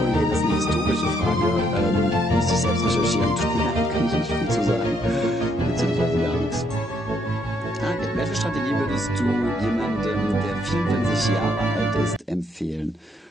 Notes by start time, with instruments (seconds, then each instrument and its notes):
Already playing: harp C3 G3 D#4 G4 C5 D#5 C6, french horn section G3 D#4, violin section G5
0.13 double bass section D#2, cello section D#2, harp D#3, viola section G3 D#4, violin section G4 A#4 A#5
0.31 double bass section D#2, cello section D#2, viola section G3 D#4, harp G3, violin section G4 A#4
0.49 double bass section D#2, cello section D#2, viola section G3 D#4, violin section G4 A#4 D#6, harp A#4
0.67 cello section D#2, double bass section D#2, viola section G3 D#4, violin section G4 A#4, harp G5
0.86 cello section D#2, double bass section D#2, viola section G3 D#4, violin section G4 A#4, harp G4
1.04 cello section D#2, double bass section D#2, harp G3, viola section G3 D#4, violin section G4 A#4 D6
1.22 double bass section F1, cello section F2, timpani F2, harp F3, viola section A3 F4, french horn section A3 F4, violin section F4 A4 C6
1.39 double bass section F1, cello section F2, viola section A3 F4, harp F4, violin section F4 A4
1.58 double bass section F1, cello section F2, viola section A3 F4, violin section F4 A4 G5, harp C5
1.76 double bass section F1, cello section F2, viola section A3 F4, violin section F4 A4 F5, harp A5
1.95 double bass section F1, cello section F2, viola section A3 F4, violin section F4 A4, harp F5
2.12 double bass section F1, cello section F2, viola section A3 F4, violin section F4 A4 A5, harp A4
2.29 double bass section F1, timpani F2, cello section F2, harp F3, french horn section A#3 F4, viola section A#3 F4, violin section A#4 D5 A#5
2.47 double bass section F1, cello section F2, viola section A#3 F4, harp F4, violin section A#4 D5
2.66 double bass section F1, cello section F2, viola section A#3 F4, violin section A#4 D5 D6, harp A#4
2.84 double bass section F1, cello section F2, viola section A#3 F4, violin section A#4 D5, harp A#5
3.02 double bass section F1, cello section F2, viola section A#3 F4, violin section A#4 D5, harp F5
3.20 double bass section F1, cello section F2, viola section A#3 F4, harp A#4, violin section A#4 D5 C6
3.38 double bass section D#2, cello section D#2, harp D#3, viola section A#3 G4, french horn section A#3 G4, violin section A#4 D#5 A#5
3.56 cello section D#2, double bass section D#2, harp A#3, viola section A#3 G4, violin section A#4 D#5
3.74 cello section D#2, double bass section D#2, viola section A#3 G4, harp A#4, violin section A#4 D#5 F5
3.92 double bass section D#2, cello section D#2, french horn section A#3 G4, viola section A#3 G4, violin section A#4 D#5 G5, harp G5
4.11 cello section D#2, double bass section D#2, viola section A#3 G4, harp A#4, violin section A#4 D#5
4.21 french horn section A#3
4.29 cello section D#2, double bass section D#2, viola section A#3 G4, harp G4, violin section A#4 D#5 G5
4.48 double bass section A#1, cello section A#2, harp A#2, viola section A#3 F4, french horn section C#4 F4, violin section A#4 C#5 F5
4.65 double bass section A#1, cello section A#2, viola section A#3 F4, harp C#4, violin section A#4 C#5
4.84 double bass section A#1, cello section A#2, viola section A#3 F4, harp A#4, violin section A#4 C#5 D#5
5.02 double bass section A#1, cello section A#2, viola section A#3 F4, french horn section C#4 F4, violin section A#4 C#5, harp F5
5.21 double bass section A#1, cello section A#2, viola section A#3 F4, violin section A#4 C#5, harp C#5
5.39 double bass section A#1, cello section A#2, viola section A#3 F4, harp F4, violin section A#4 C#5 D#5
5.58 double bass section E1, cello section E2, harp E2, viola section B3 D4, french horn section D4 G#4, violin section G#4 B4 E5
5.76 double bass section E1, cello section E2, viola section B3 D4, harp D4, violin section G#4 B4
5.96 double bass section E1, cello section E2, viola section B3 D4, violin section G#4 B4, harp B4
6.14 double bass section E1, cello section E2, viola section B3 D4, violin section B4, harp G#5
6.33 double bass section E1, cello section E2, viola section B3 D4, violin section A4, harp D5
6.52 double bass section E1, cello section E2, harp A2 G#4, viola section B3 D4, violin section G#4
6.57 harp C#4
6.62 harp E4
6.66 harp A4, violin section A5
6.70 double bass section A1, cello section A2, viola section C#4, clarinet E4, oboe C#5, violin section C#5, triangle
6.88 double bass section A1, cello section A2, viola section C#4, clarinet G4, violin section C#5 A5
7.06 double bass section A1, cello section A2, trombone section E3 A3, viola section C#4, french horn section C#4 A4, clarinet F#4, violin section C#5 A5
7.24 double bass section A1, cello section A2, viola section C#4, clarinet E4, violin section C#5 A5
7.42 double bass section A1, cello section A2, viola section C#4, clarinet C#4, violin section C#5 A5
7.61 double bass section A1, cello section A2, trombone section E3 A3, viola section C#4, french horn section C#4 A4, clarinet F#4, violin section C#5 A5
7.79 double bass section A1, cello section A2, viola section C#4, oboe B4, violin section C#5 A5
7.98 double bass section A1, cello section A2, viola section C#4, oboe A4, violin section C#5 A5
8.16 double bass section A1, cello section A2, trombone section E3 A3, viola section C#4, french horn section C#4 A4, oboe C#5, violin section C#5 A5
8.33 double bass section A1, cello section A2, viola section C#4, clarinet E4, violin section C#5 A5, oboe C#5
8.51 double bass section A1, cello section A2, viola section C#4, clarinet F#4, violin section C#5 A5
8.69 double bass section A1, harp G2, cello section A2, trombone section E3 A3, french horn section C#4 A4, viola section C#4, clarinet E4, violin section C#5 A5
8.75 harp D4
8.80 harp G4
8.84 double bass section G1, harp B4, oboe B4
8.88 cello section G2, viola section D4, clarinet D4, violin section B4 D5
9.05 double bass section G1, cello section G2, viola section D4, violin section B4 D5
9.24 double bass section G1, cello section G2, trombone section D3 B3, french horn section D4 G4, viola section D4, violin section B4 D5
9.42 double bass section G1, cello section G2, clarinet C#4, viola section D4, violin section B4 D5, oboe E5
9.61 double bass section G1, cello section G2, clarinet B3, viola section D4, violin section B4 D5
9.78 double bass section G1, cello section G2, trombone section D3 B3, french horn section D4 G4, viola section D4, clarinet E4, violin section B4 D5
9.96 double bass section G1, cello section G2, viola section D4, clarinet D4, violin section B4 D5, oboe D5
10.14 double bass section G1, cello section G2, clarinet B3, viola section D4, violin section B4 D5
10.31 double bass section G1, cello section G2, trombone section D3 B3, clarinet C#4, viola section D4, french horn section D4 G4, violin section B4 D5
10.50 double bass section G1, cello section G2, viola section D4, clarinet D4, violin section B4 D5
10.68 double bass section G1, cello section G2, viola section D4, clarinet E4, violin section B4 D5
10.85 double bass section G1, cello section G2, harp A2, trombone section D3 B3, viola section D4, french horn section D4 G4, clarinet F#4, violin section B4 D5
10.90 harp D3
10.95 harp F4
11.00 viola section D4, violin section D5, harp F5
11.04 double bass section A1, timpani A2, cello section A2, clarinet F4, oboe D5, violin section F5
11.22 double bass section A1, cello section A2, viola section D4, oboe C#5, violin section D5 F5
11.39 double bass section A1, cello section A2, trombone section D3 A3, french horn section D4 F4, viola section D4, violin section D5 F5, oboe D5
11.58 double bass section A1, cello section A2, viola section D4, clarinet E4, violin section D5 F5
11.76 double bass section A1, cello section A2, clarinet D4, viola section D4, violin section D5 F5
11.92 cello section A2, trombone section D3 A3, viola section D4, clarinet G4, violin section D5 F5
11.96 double bass section A1, french horn section D4 F4
12.12 cello section A2, oboe D5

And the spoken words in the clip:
Oh je, das ist eine historische Frage. Ähm, müsste ich selbst recherchieren. Tut mir leid, kann ich nicht viel zu sagen. Beziehungsweise gar nichts. Okay, welche Strategie würdest du jemandem, der 44 Jahre alt ist, empfehlen?